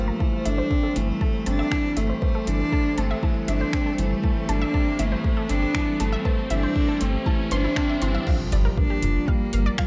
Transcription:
0.00 0.11 G1 medium
0.00 0.23 F3 medium
0.00 0.19 G3 medium
0.00 0.22 G3 medium
0.00 0.47 A3 loud
0.00 0.23 A#3 medium
0.00 0.23 D4 medium
0.00 0.21 G4 medium
0.00 9.87 C5 medium
0.00 0.21 F5 medium
0.00 riser medium
0.08 0.13 A#5 medium
0.20 0.44 E3 medium
0.20 9.87 G3 medium
0.20 0.25 A5 medium
0.20 kick loud
0.34 9.87 G4 medium
0.46 0.61 G1 medium
0.46 0.70 A3 medium
0.46 0.98 D4 loud
0.46 0.53 E5 medium
0.46 closed hi-hat medium
0.58 0.66 C5 medium
0.71 0.95 C4 medium
0.71 kick loud
0.80 8.27 A4 medium
0.80 0.88 A4 medium
0.96 1.12 G1 medium
0.96 1.10 E3 medium
0.96 1.48 A3 loud
0.96 closed hi-hat medium
1.21 1.45 A3 medium
1.21 1.29 A5 medium
1.21 kick loud
1.46 1.62 G1 medium
1.46 1.70 C4 medium
1.46 1.99 D4 loud
1.46 1.51 A5 medium
1.46 closed hi-hat medium
1.59 1.62 E5 loud
1.59 mid tom medium
1.72 1.86 E3 medium
1.72 1.77 A5 medium
1.72 finger snap medium
1.72 kick medium
1.97 2.12 G1 medium
1.97 2.21 A3 medium
1.97 2.49 A3 loud
1.97 2.04 E5 medium
1.97 closed hi-hat medium
2.10 2.17 C5 medium
2.22 2.36 C5 medium
2.22 kick loud
2.35 2.40 A4 medium
2.47 2.63 G1 medium
2.47 2.71 E3 medium
2.47 2.99 D4 loud
2.47 closed hi-hat medium
2.72 2.96 A3 medium
2.72 2.80 A5 medium
2.72 kick medium
2.97 3.13 G1 medium
2.97 3.49 A3 loud
2.97 3.12 C4 medium
2.97 3.03 A5 medium
2.97 closed hi-hat medium
3.11 3.13 E5 loud
3.23 3.47 E3 medium
3.23 3.28 A5 medium
3.23 kick medium
3.48 3.63 G1 medium
3.48 3.72 A3 medium
3.48 4.00 D4 loud
3.48 3.56 E5 medium
3.48 closed hi-hat medium
3.61 3.68 C5 medium
3.73 3.97 C4 medium
3.73 finger snap medium
3.73 kick loud
3.86 3.91 A4 medium
3.98 4.14 G1 medium
3.98 4.22 E3 medium
3.98 4.50 A3 loud
3.98 closed hi-hat medium
4.24 4.48 E3 medium
4.24 4.31 A5 medium
4.24 kick loud
4.49 4.64 G1 loud
4.49 4.73 A3 medium
4.49 5.01 D4 loud
4.49 4.54 A5 medium
4.49 closed hi-hat medium
4.62 4.65 E5 loud
4.74 4.98 C4 medium
4.74 4.79 A5 medium
4.74 kick loud
4.99 5.15 G1 medium
4.99 5.14 E3 medium
4.99 5.51 A3 loud
4.99 5.07 E5 medium
4.99 closed hi-hat medium
5.12 5.19 C5 medium
5.24 5.48 A3 medium
5.24 kick loud
5.37 5.42 A4 medium
5.49 5.65 G1 medium
5.49 5.74 C4 medium
5.49 6.02 D4 loud
5.49 closed hi-hat medium
5.62 mid tom medium
5.75 5.89 E3 medium
5.75 5.82 A5 medium
5.75 finger snap medium
5.75 kick loud
6.00 6.16 G1 medium
6.00 6.24 A3 medium
6.00 6.52 A3 loud
6.00 6.05 A5 medium
6.00 closed hi-hat medium
6.12 6.16 E5 loud
6.25 6.40 C5 medium
6.25 6.30 A5 medium
6.25 kick loud
6.50 6.66 G1 medium
6.50 6.75 E3 medium
6.50 7.02 D4 loud
6.50 6.58 E5 medium
6.50 closed hi-hat medium
6.63 6.71 C5 medium
6.75 7.00 A3 medium
6.75 kick loud
6.88 6.93 A4 medium
7.01 7.17 G1 medium
7.01 7.53 A3 loud
7.01 7.15 C4 medium
7.01 closed hi-hat medium
7.26 7.50 E3 medium
7.26 7.34 A5 medium
7.26 kick loud
7.51 7.67 G1 medium
7.51 8.03 D4 loud
7.51 7.76 C5 medium
7.51 7.57 C6 loud
7.51 closed hi-hat medium
7.64 7.69 E4 medium
7.76 8.01 C4 loud
7.76 7.84 A5 medium
7.76 finger snap medium
7.76 kick loud
7.89 7.94 E5 medium
8.02 8.17 G1 medium
8.02 8.26 E3 medium
8.02 8.27 C4 medium
8.02 8.05 C6 medium
8.02 closed hi-hat medium
8.15 8.20 E5 medium
8.27 8.51 F3 medium
8.27 8.32 F5 medium
8.27 kick loud
8.27 crash loud
8.27 impact medium
8.52 8.68 G1 loud
8.52 8.76 G3 medium
8.52 8.60 D5 medium
8.52 closed hi-hat medium
8.65 8.72 A#4 medium
8.65 9.87 F5 medium
8.77 9.02 A#3 medium
8.77 9.30 D4 loud
8.77 kick loud
8.90 8.95 G4 medium
8.96 9.87 A#5 medium
9.02 9.18 F1 medium
9.02 9.17 F3 medium
9.02 closed hi-hat medium
9.02 mid tom medium
9.28 9.52 G3 medium
9.28 9.80 A#3 loud
9.28 9.35 F5 medium
9.28 kick loud
9.53 9.69 G1 medium
9.53 9.77 A#3 medium
9.53 9.58 F5 medium
9.53 closed hi-hat medium
9.66 9.69 D5 loud
9.78 9.87 F3 medium
9.78 9.87 G3 medium
9.78 9.83 F5 medium
9.78 finger snap medium
9.78 kick loud

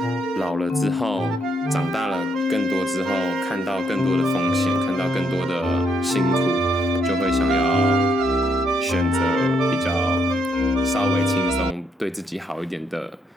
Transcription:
0.00 0.19 A#2 medium
0.00 0.49 A#4 medium
0.24 0.39 A4 medium
0.47 0.63 C4 medium
0.70 0.89 D3 medium
0.70 1.02 C4 medium
1.17 1.36 A2 medium
1.17 1.33 G4 medium
1.17 1.30 G4 medium
1.30 1.35 A4 medium
1.41 1.72 C4 medium
1.41 1.66 F4 medium
1.64 1.83 D3 medium
1.64 2.13 G4 medium
1.88 2.03 G4 medium
2.11 2.27 C4 medium
2.11 2.33 A#4 medium
2.34 2.66 C4 medium
2.34 3.48 C5 medium
2.81 2.97 G4 medium
3.05 3.36 C4 medium
3.05 3.77 A#4 medium
3.51 3.67 G4 medium
3.75 3.91 C4 medium
3.75 4.24 C5 medium
3.98 4.36 C3 medium
3.98 4.14 C4 medium
3.98 5.58 C4 medium
4.22 4.37 G4 medium
4.22 4.95 D5 medium
4.45 4.83 G2 medium
4.45 4.61 C4 medium
4.69 5.01 G4 medium
4.92 5.49 C3 medium
4.92 5.41 C5 medium
5.16 5.47 A#3 medium
5.40 5.61 A#4 medium
5.62 6.00 F2 medium
5.62 5.78 C4 medium
5.62 7.06 F4 medium
5.62 5.84 A4 medium
5.85 6.01 G4 medium
5.85 6.10 G4 medium
6.09 6.47 C3 medium
6.09 6.25 C4 medium
6.09 6.33 A4 medium
6.32 6.64 A4 medium
6.32 6.99 D5 medium
6.56 7.13 F2 medium
6.79 7.11 C4 medium
7.02 7.29 E4 medium
7.02 7.51 E5 medium
7.26 7.64 C2 medium
7.26 7.42 C4 medium
7.26 8.92 G4 loud
7.49 7.65 G4 medium
7.49 8.22 F5 loud
7.72 8.10 G2 medium
7.72 7.89 C4 medium
7.96 8.28 G4 medium
8.19 8.77 C2 medium
8.19 8.63 E5 medium
8.43 8.74 A#3 medium
8.67 8.91 D5 medium
8.89 9.27 F2 medium
8.89 9.05 C4 medium
8.89 10.30 A4 loud
8.89 9.01 C5 medium
9.12 9.28 G4 medium
9.12 9.35 A#4 medium
9.36 9.74 C3 medium
9.36 9.52 C4 medium
9.36 9.47 C5 medium
9.59 9.91 A4 medium
9.59 10.32 D5 medium
9.82 10.40 F2 medium
10.06 10.38 C4 medium
10.30 10.74 C5 medium
10.52 10.91 C2 medium
10.52 10.69 C4 medium
10.52 11.70 A#4 loud
10.76 10.92 G4 medium
10.76 11.49 D5 medium
10.99 11.38 G2 medium
10.99 11.16 C4 medium
11.24 11.55 G4 medium
11.46 11.70 C2 medium
11.46 11.69 E5 medium

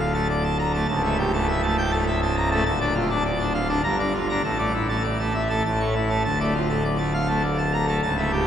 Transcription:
0.00 0.84 D1 medium
0.00 0.84 D2 medium
0.00 0.13 F5 medium
0.14 0.27 A3 medium
0.14 0.27 A5 medium
0.30 0.43 D5 medium
0.44 0.57 A5 medium
0.59 0.72 A#5 loud
0.74 0.87 A3 medium
0.74 0.87 A5 medium
0.89 2.62 C#1 loud
0.89 2.62 C#2 loud
0.89 1.02 A5 medium
1.04 1.17 A3 medium
1.04 1.17 E5 medium
1.18 1.32 G4 medium
1.33 1.46 A3 medium
1.33 1.47 A5 medium
1.48 1.61 E5 medium
1.63 1.76 A3 medium
1.63 1.76 A5 medium
1.78 1.91 G5 medium
1.92 2.05 A3 medium
1.92 2.05 A5 medium
2.07 2.20 E5 medium
2.22 2.35 A5 medium
2.37 2.49 A#5 loud
2.52 2.64 A3 medium
2.52 2.64 A5 medium
2.66 3.80 D1 loud
2.66 3.80 D2 loud
2.66 2.79 A5 loud
2.81 2.94 D4 medium
2.81 2.94 D5 medium
2.95 3.08 F4 medium
3.10 3.23 D4 medium
3.10 3.23 A5 medium
3.25 3.38 D5 medium
3.39 3.53 D4 medium
3.39 3.53 A5 medium
3.54 3.68 F5 medium
3.69 3.82 D4 medium
3.69 3.82 A5 medium
3.83 4.42 G1 loud
3.83 4.42 G2 loud
3.83 3.97 A#5 loud
3.99 4.12 D4 medium
3.99 4.12 D5 medium
4.14 4.27 F4 medium
4.29 4.42 D4 medium
4.29 4.42 A#5 medium
4.44 5.61 A1 medium
4.44 5.61 A2 medium
4.44 4.57 A5 loud
4.59 4.72 A3 medium
4.59 4.72 D5 medium
4.73 4.87 E4 medium
4.89 5.03 A3 medium
4.89 5.03 A5 medium
5.04 5.17 D5 medium
5.19 5.33 A3 medium
5.19 5.33 A5 medium
5.34 5.48 E5 medium
5.50 5.63 A3 medium
5.50 5.63 A5 medium
5.66 6.24 A1 medium
5.66 6.24 A2 medium
5.66 5.79 A5 loud
5.80 5.94 A3 medium
5.80 5.93 C#5 medium
5.95 6.09 E4 medium
6.10 6.23 A3 medium
6.10 6.23 A5 medium
6.25 8.00 D1 medium
6.25 8.00 D2 medium
6.25 6.38 A5 medium
6.40 6.53 A3 medium
6.40 6.53 D5 medium
6.54 6.68 F4 medium
6.69 6.83 A3 medium
6.69 6.83 A5 medium
6.84 6.98 D5 medium
6.98 7.13 A3 medium
6.98 7.12 A5 medium
7.14 7.28 F5 medium
7.28 7.42 A3 medium
7.28 7.42 A5 medium
7.43 7.57 D5 medium
7.58 7.72 A5 medium
7.73 7.86 A#5 medium
7.87 8.00 A3 medium
7.87 8.01 A5 medium
8.02 8.47 C#1 medium
8.02 8.47 C#2 medium
8.02 8.16 A5 medium
8.17 8.31 A3 medium
8.17 8.31 E5 medium
8.32 8.45 G4 medium

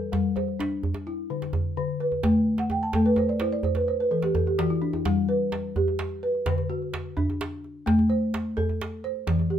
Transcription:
0.00 0.59 A4 medium
0.00 0.36 B4 medium
0.12 0.59 G3 medium
0.12 djembe slap medium
0.12 djembe bass medium
0.36 1.06 C5 medium
0.36 djembe tone medium
0.48 djembe slap soft
0.59 0.83 D4 medium
0.59 djembe slap medium
0.72 djembe slap soft
0.83 djembe bass medium
0.94 djembe slap soft
0.94 djembe tone soft
1.07 1.77 E4 medium
1.30 1.76 D3 medium
1.30 djembe slap soft
1.42 djembe slap soft
1.53 djembe tone medium
1.53 djembe bass medium
1.77 2.24 D3 medium
2.00 2.47 B4 medium
2.00 djembe slap soft
2.12 djembe tone soft
2.23 2.70 A3 medium
2.23 djembe slap medium
2.23 djembe bass medium
2.58 2.81 F#5 medium
2.58 djembe slap medium
2.70 2.93 G5 medium
2.70 djembe tone medium
2.82 3.04 A5 medium
2.82 djembe slap soft
2.93 3.41 A3 medium
2.93 3.16 A4 medium
2.93 djembe slap medium
2.93 djembe bass medium
3.05 3.28 B4 medium
3.05 djembe slap soft
3.16 3.39 C5 medium
3.16 djembe tone medium
3.29 3.51 D5 medium
3.40 3.64 E4 medium
3.40 3.63 C5 medium
3.40 djembe slap medium
3.53 3.74 D5 medium
3.63 3.86 C5 medium
3.63 djembe bass medium
3.75 3.98 B4 medium
3.75 djembe slap medium
3.75 djembe tone medium
3.88 4.10 C5 medium
4.00 4.22 B4 medium
4.11 4.57 E3 medium
4.11 4.33 A4 medium
4.22 4.45 G4 medium
4.22 djembe slap medium
4.35 4.57 A4 medium
4.35 djembe tone medium
4.35 djembe bass medium
4.47 4.69 G4 medium
4.58 5.05 E3 medium
4.58 4.80 F#4 medium
4.58 djembe slap medium
4.70 4.92 E4 medium
4.82 5.03 D4 medium
4.82 djembe slap soft
4.93 5.15 E4 medium
4.93 djembe tone medium
5.05 5.52 G3 medium
5.05 djembe slap medium
5.05 djembe bass medium
5.29 5.99 B4 medium
5.29 djembe slap soft
5.52 djembe slap medium
5.76 6.23 G4 medium
5.76 djembe bass medium
5.88 djembe tone medium
5.99 djembe slap medium
6.23 6.70 B4 medium
6.35 djembe slap soft
6.46 6.93 D3 medium
6.46 djembe slap medium
6.46 djembe bass medium
6.58 djembe tone medium
6.70 7.40 F#4 medium
6.82 djembe slap soft
6.94 djembe slap medium
7.17 7.64 D4 medium
7.17 djembe slap soft
7.17 djembe bass medium
7.30 djembe tone medium
7.41 djembe slap medium
7.64 djembe slap soft
7.86 8.33 A3 medium
7.86 djembe slap medium
7.86 djembe bass medium
7.99 djembe tone medium
8.10 8.80 C5 medium
8.34 djembe slap medium
8.57 9.04 A4 medium
8.57 djembe bass medium
8.69 djembe tone medium
8.81 djembe slap medium
9.04 9.51 C5 medium
9.16 djembe slap soft
9.27 9.59 E3 medium
9.27 djembe slap medium
9.27 djembe bass medium
9.39 djembe tone medium
9.50 9.59 G4 medium

